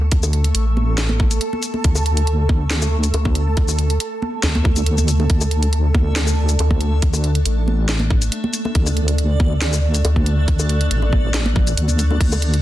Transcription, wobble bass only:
0.00 0.53 D2 medium
0.55 1.40 A1 medium
1.84 3.12 D2 loud
3.14 3.99 D2 medium
4.43 5.28 D2 loud
5.30 6.58 D2 loud
6.59 7.44 D2 medium
7.46 8.30 A1 medium
8.75 10.03 D2 loud
10.05 10.89 D2 medium
10.91 11.76 A1 medium
11.78 12.19 D2 medium
12.21 12.62 D2 medium

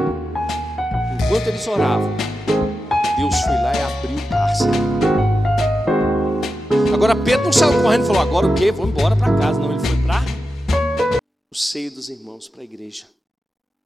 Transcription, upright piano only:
0.35 0.74 G#5 medium
0.78 0.92 F#5 medium
0.94 1.20 F#5 medium
1.21 1.73 D#5 medium
1.78 2.02 D#3 medium
1.78 2.02 G#3 medium
1.78 2.02 C4 soft
1.78 2.02 F#4 medium
1.78 2.05 F#5 medium
2.48 2.60 D#3 medium
2.48 2.60 G#3 medium
2.48 2.61 C4 medium
2.48 2.61 G#4 medium
2.91 3.30 G#5 loud
3.33 3.46 F#5 medium
3.43 3.46 E5 soft
3.48 3.74 F5 medium
3.76 4.28 C#5 medium
4.32 4.49 F5 medium
4.60 4.99 C#3 medium
4.60 4.99 G#3 medium
4.60 4.99 B3 medium
4.60 5.00 F4 medium
5.02 5.14 D#3 medium
5.02 5.15 G#3 medium
5.02 5.15 C4 medium
5.02 5.15 F#4 medium
5.18 5.44 F#5 medium
5.45 5.58 F5 medium
5.60 5.87 D#5 medium
5.87 6.41 D#3 medium
5.87 6.41 G#3 medium
5.87 6.41 C4 medium
5.87 6.41 F#4 medium
5.87 6.26 C5 medium
6.70 7.25 C#3 medium
6.70 7.25 G#3 medium
6.70 7.25 B3 medium
6.70 7.25 G#4 medium
7.32 7.57 C#5 medium
7.55 8.10 C#3 medium
7.55 8.10 G#3 medium
7.55 8.10 B3 medium
7.55 8.10 F4 medium
7.55 7.71 B4 medium
7.73 8.39 B4 medium
8.41 8.54 C#3 medium
8.41 8.54 F#3 medium
8.41 8.54 A#3 medium
8.41 8.54 E4 medium
9.25 9.80 C#3 medium
9.25 9.80 F#3 medium
9.25 9.80 A#3 medium
9.25 9.80 E4 medium
10.73 10.98 C#5 medium
10.99 11.12 B4 medium
11.14 11.19 B4 medium

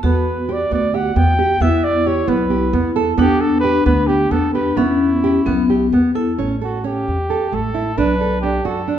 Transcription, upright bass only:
0.03 0.64 E2 medium
0.71 1.11 D2 medium
1.16 1.56 E2 medium
1.60 2.21 E2 medium
2.28 2.69 B1 loud
2.73 3.14 E2 loud
3.18 3.79 E2 medium
3.86 4.27 D2 medium
4.31 4.72 E2 medium
4.77 5.38 E2 medium
5.46 5.88 B1 medium
5.92 6.34 E2 medium
6.39 7.00 A1 medium
7.08 7.48 E2 medium
7.53 7.93 A1 medium
7.98 8.57 B1 medium
8.65 8.98 F#2 medium

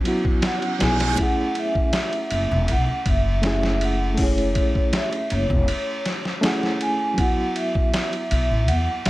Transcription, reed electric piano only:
0.00 0.04 F#3 medium
0.00 0.76 F#3 medium
0.00 0.06 B3 medium
0.00 0.07 E4 medium
0.00 0.08 F#4 medium
0.06 0.76 B3 medium
0.06 0.77 E4 medium
0.06 0.78 F#4 medium
0.79 1.13 F#3 medium
0.79 1.14 B3 medium
0.79 1.15 E4 medium
0.84 1.15 G#4 medium
1.14 3.37 A3 medium
1.14 3.38 C#4 medium
1.20 3.40 E4 medium
1.20 3.42 G#4 medium
3.42 4.13 A3 medium
3.42 4.14 C#4 medium
3.42 4.15 E4 medium
3.47 4.16 G#4 loud
4.14 6.37 A3 medium
4.14 6.39 C#4 medium
4.21 6.40 E4 medium
4.21 6.42 G#4 medium
6.41 7.13 A3 medium
6.41 7.14 C#4 medium
6.41 7.14 E4 medium
6.45 7.15 G#4 medium
7.14 9.09 F#3 medium
7.14 9.09 B3 medium
7.21 9.09 E4 medium
7.21 9.09 F#4 medium

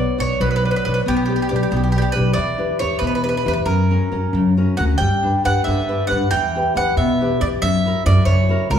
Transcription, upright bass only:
0.19 0.33 B1 medium
0.40 0.70 B1 medium
0.86 0.99 B1 medium
1.07 1.36 B1 medium
1.52 1.65 B1 medium
1.72 2.00 B1 medium
2.17 2.30 B1 medium
2.37 2.66 E2 medium
2.82 2.95 E2 medium
3.01 3.30 E2 medium
3.46 3.60 E2 medium
3.66 3.96 F#2 medium
4.12 4.26 F#2 medium
4.33 4.63 F#2 medium
4.80 4.93 D2 medium
5.01 5.30 G2 medium
5.46 5.60 G2 medium
5.68 5.96 G2 medium
6.11 6.25 G2 medium
6.32 6.60 E2 medium
6.76 6.90 E2 medium
6.97 7.25 E2 medium
7.41 7.55 E2 medium
7.62 7.90 F#2 medium
8.06 8.19 F#2 medium
8.26 8.55 F#2 medium
8.70 8.78 C#2 medium

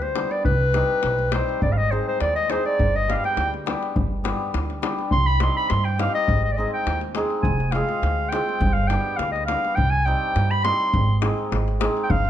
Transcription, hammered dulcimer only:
0.00 0.14 G3 medium
0.16 0.50 G3 medium
0.16 0.38 B3 medium
0.16 0.39 D4 medium
0.16 0.39 G4 medium
0.73 1.32 G3 medium
0.73 0.96 C4 medium
0.73 0.97 D#4 medium
0.73 0.97 G4 medium
1.33 1.68 G3 medium
1.33 1.55 C4 medium
1.33 1.56 D#4 medium
1.33 1.56 G4 medium
1.91 2.49 G#3 medium
1.91 2.14 C4 medium
1.91 2.14 D#4 medium
1.91 2.14 G#4 medium
2.51 2.84 G#3 medium
2.51 2.73 C4 medium
2.51 2.73 D#4 medium
2.51 2.73 G#4 medium
3.08 3.65 G3 medium
3.08 3.31 B3 soft
3.08 3.31 D4 medium
3.08 3.31 G4 medium
3.66 4.01 G3 medium
3.66 3.89 B3 medium
3.66 3.89 D4 medium
3.66 3.89 G4 medium
4.24 4.81 G3 medium
4.24 4.47 B3 medium
4.24 4.47 D4 medium
4.24 4.47 G4 medium
4.82 5.18 G3 medium
4.82 5.05 B3 medium
4.82 5.05 D4 medium
4.82 5.06 G4 medium
5.41 5.97 G3 medium
5.41 5.64 C4 medium
5.41 5.64 D#4 medium
5.41 5.64 G4 medium
5.99 6.34 G3 medium
5.99 6.22 C4 medium
5.99 6.22 D#4 medium
5.99 6.22 G4 medium
6.58 7.14 G#3 medium
6.58 6.80 C4 medium
6.58 6.80 D#4 medium
6.58 6.81 G#4 medium
7.16 7.50 G#3 medium
7.16 7.38 C4 medium
7.16 7.38 D#4 medium
7.16 7.39 G#4 medium
7.75 8.32 G#3 medium
7.75 7.97 C4 medium
7.75 7.97 F4 medium
7.75 7.97 G#4 medium
8.33 8.66 G#3 medium
8.33 8.55 C4 medium
8.33 8.55 F4 medium
8.33 8.55 G#4 medium
8.91 9.47 G3 medium
8.91 9.13 B3 medium
8.91 9.13 D4 medium
8.91 9.13 G4 medium
9.48 9.82 G3 medium
9.48 9.70 B3 medium
9.48 9.71 D4 medium
9.48 9.71 G4 medium
10.06 10.63 G3 medium
10.06 10.28 C4 medium
10.06 10.29 D#4 medium
10.06 10.29 G4 medium
10.64 10.98 G3 medium
10.64 10.86 C4 medium
10.64 10.86 D#4 medium
10.64 10.87 G4 medium
11.21 11.79 G#3 medium
11.21 11.44 C4 medium
11.21 11.44 D#4 medium
11.21 11.45 G#4 medium
11.80 12.14 G#3 medium
11.80 12.02 C4 medium
11.80 12.03 D#4 medium
11.80 12.03 G#4 medium

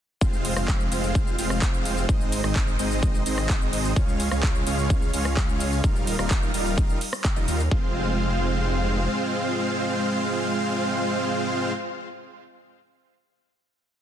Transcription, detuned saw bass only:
0.21 0.54 F1 loud
0.56 0.89 F1 loud
0.92 1.36 F1 loud
1.39 2.07 F1 loud
2.09 2.42 G#1 loud
2.44 2.77 G#1 loud
2.79 3.24 G#1 loud
3.26 3.94 G#1 loud
3.96 4.29 C#2 loud
4.32 4.64 C#2 loud
4.67 5.11 C#2 loud
5.14 5.82 C#2 loud
5.84 6.17 D#1 loud
6.19 6.52 D#1 loud
6.54 6.96 D#1 loud
7.36 7.46 D#1 loud
7.48 7.69 D#2 loud
7.71 9.08 F1 loud

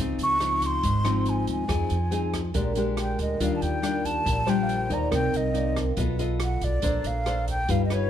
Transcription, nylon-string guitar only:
0.00 0.81 C#3 medium
0.00 0.37 F3 soft
0.00 0.37 C4 medium
0.00 0.37 D#4 medium
0.40 0.83 F3 medium
0.40 0.83 C4 medium
0.40 0.83 D#4 medium
0.83 1.67 G#2 medium
1.04 1.65 F3 medium
1.04 1.65 C4 medium
1.04 1.65 D#4 medium
1.68 2.52 F3 medium
1.68 1.96 C4 medium
1.68 1.96 D#4 medium
1.68 1.96 G#4 medium
2.11 2.40 C4 medium
2.11 2.40 D#4 medium
2.11 2.40 G#4 medium
2.54 3.38 A#2 medium
2.54 2.72 G#3 medium
2.54 2.72 D4 medium
2.54 2.73 G4 medium
2.76 3.37 G#3 medium
2.76 3.37 D4 medium
2.76 3.37 G4 medium
3.40 4.24 D#3 medium
3.40 3.80 G3 medium
3.40 3.80 D4 medium
3.40 3.80 F4 medium
3.82 4.44 G3 medium
3.82 4.44 D4 medium
3.82 4.44 F4 medium
4.25 5.09 A#2 medium
4.46 4.86 G3 medium
4.46 4.87 D4 medium
4.46 4.87 F4 medium
4.90 5.51 D#4 medium
4.90 5.51 A#4 medium
4.90 5.51 D5 medium
5.11 5.95 C4 medium
5.54 5.83 D#4 medium
5.54 5.83 A#4 medium
5.54 5.84 D5 medium
5.97 6.81 B3 medium
5.97 6.15 F4 medium
5.97 6.15 A4 medium
5.97 6.16 D#5 medium
6.19 6.80 F4 medium
6.19 6.80 A4 medium
6.19 6.80 D#5 medium
6.83 7.67 A#3 medium
6.83 7.23 D4 medium
6.83 7.23 A4 medium
6.83 7.23 C5 medium
7.26 7.55 D4 medium
7.26 7.55 A4 medium
7.26 7.55 C5 medium
7.68 8.10 G3 medium
7.68 7.82 D#4 medium
7.68 7.82 F4 medium
7.68 7.82 B4 medium
7.91 8.10 D#4 medium
7.91 8.10 F4 medium
7.91 8.10 B4 medium

